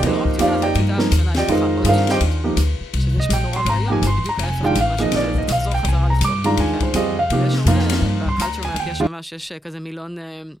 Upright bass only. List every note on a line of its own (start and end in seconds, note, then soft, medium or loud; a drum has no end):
0.02 0.24 D#2 medium
0.25 muted upright bass stroke soft
0.39 0.74 F2 medium
0.75 1.11 G2 medium
1.11 1.47 D#2 medium
1.48 1.83 F2 medium
1.84 2.20 G2 medium
2.20 2.56 D#2 medium
2.56 2.78 D2 medium
2.80 muted upright bass stroke soft
2.94 3.29 C2 medium
3.29 3.64 A#1 medium
3.65 4.01 G#1 medium
4.02 4.24 G1 medium
4.25 muted upright bass stroke soft
4.38 4.74 F1 medium
4.75 5.11 A1 medium
5.11 5.47 A#1 medium
5.48 5.84 B1 medium
5.84 6.20 C2 medium
6.21 6.56 G2 medium
6.57 6.79 D#2 medium
6.80 muted upright bass stroke soft
6.94 7.29 F2 medium
7.30 7.65 C3 medium
7.65 8.01 F2 medium
8.02 8.38 G2 medium
8.38 8.74 D2 medium
8.74 9.07 D#2 medium